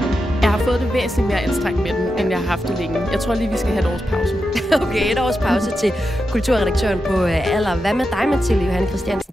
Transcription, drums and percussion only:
0.01 snare medium
0.12 kick soft
0.12 ride medium
0.30 kick medium
0.42 kick soft
0.42 snare soft
0.42 hi-hat pedal medium
0.42 ride medium
0.59 kick medium
0.59 ride medium
0.71 kick soft
0.71 open hi-hat soft
1.01 closed hi-hat soft
1.18 kick medium
1.18 open hi-hat soft
1.29 kick soft
1.29 open hi-hat soft
1.47 snare medium
1.47 ride medium
1.76 kick medium
1.76 open hi-hat soft
1.88 kick soft
1.88 open hi-hat soft
2.17 closed hi-hat soft
2.35 snare soft
2.35 open hi-hat soft
2.46 kick soft
2.46 open hi-hat soft
2.64 snare soft
2.76 cross-stick medium
2.76 closed hi-hat soft
2.94 open hi-hat soft
3.05 kick soft
3.05 open hi-hat soft
3.35 closed hi-hat soft
3.52 open hi-hat soft
3.64 kick soft
3.64 open hi-hat soft
3.81 kick medium
3.81 ride medium
4.11 open hi-hat soft
4.23 kick soft
4.23 open hi-hat soft
4.52 closed hi-hat soft
4.82 kick soft
4.82 open hi-hat soft
4.99 snare soft
5.11 cross-stick medium
5.11 closed hi-hat soft
5.28 open hi-hat soft
5.40 kick soft
5.40 open hi-hat soft
5.69 closed hi-hat soft
5.87 open hi-hat soft
5.99 kick soft
5.99 open hi-hat soft
6.28 cross-stick medium
6.28 closed hi-hat medium
6.57 kick soft
6.57 open hi-hat soft
6.75 kick medium
6.75 ride medium
7.04 open hi-hat soft
7.16 kick soft
7.16 open hi-hat soft
7.33 kick soft
7.45 cross-stick medium
7.45 closed hi-hat soft
7.62 open hi-hat soft
7.74 kick soft
7.74 open hi-hat soft
8.03 closed hi-hat medium
8.32 kick soft
8.32 open hi-hat soft
8.50 kick medium
8.50 ride medium
8.79 open hi-hat soft
8.91 kick soft
8.91 open hi-hat soft

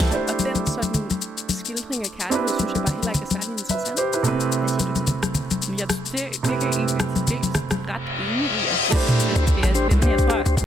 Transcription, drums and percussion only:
0.00 snare loud
0.00 shaker medium
0.12 shaker medium
0.28 shaker medium
0.39 high conga medium
0.39 shaker medium
0.55 high conga medium
0.55 shaker soft
0.67 low conga medium
0.67 shaker medium
0.82 high conga medium
0.82 shaker medium
0.94 low conga medium
0.94 shaker medium
1.10 high conga medium
1.10 shaker soft
1.22 shaker medium
1.38 shaker medium
1.49 high conga medium
1.49 shaker medium
1.65 shaker soft
1.77 shaker medium
1.93 shaker medium
2.04 shaker medium
2.20 shaker medium
2.32 shaker medium
2.48 shaker medium
2.59 high conga medium
2.59 shaker medium
2.75 high conga medium
2.75 shaker soft
2.87 low conga medium
2.87 shaker medium
3.03 high conga medium
3.03 shaker medium
3.14 low conga medium
3.14 shaker medium
3.30 high conga medium
3.30 shaker soft
3.42 shaker medium
3.58 shaker medium
3.69 high conga medium
3.69 shaker medium
3.85 shaker soft
3.97 shaker medium
4.13 shaker medium
4.24 shaker medium
4.40 shaker medium
4.52 shaker medium
4.68 shaker medium
4.79 high conga medium
4.79 shaker medium
4.95 high conga medium
4.95 shaker soft
5.07 low conga medium
5.07 shaker medium
5.23 cross-stick medium
5.23 high conga medium
5.23 shaker medium
5.35 low conga medium
5.35 shaker medium
5.51 high conga medium
5.51 shaker soft
5.62 shaker medium
5.78 shaker medium
5.89 cross-stick medium
5.89 high conga medium
5.89 shaker medium
6.06 shaker medium
6.17 shaker medium
6.33 shaker medium
6.45 cross-stick medium
6.45 shaker medium
6.60 shaker soft
6.72 shaker medium
6.88 shaker medium
7.00 cross-stick loud
7.00 high conga medium
7.00 shaker medium
7.16 high conga medium
7.16 shaker soft
7.27 low conga medium
7.27 shaker medium
7.43 high conga medium
7.43 shaker medium
7.55 cross-stick medium
7.55 low conga medium
7.55 shaker medium
7.71 cross-stick medium
7.71 high conga medium
7.71 shaker soft
8.92 kick loud
8.92 crash loud
8.92 shaker medium
9.08 mid tom loud
9.08 shaker medium
9.20 shaker loud
9.36 shaker soft
9.47 kick medium
9.47 shaker medium
9.63 cross-stick loud
9.63 shaker medium
9.75 shaker medium
9.91 shaker medium
10.02 kick loud
10.02 shaker medium
10.18 kick loud
10.18 shaker medium
10.30 cross-stick loud
10.30 shaker loud
10.46 shaker medium
10.57 kick medium
10.57 shaker medium

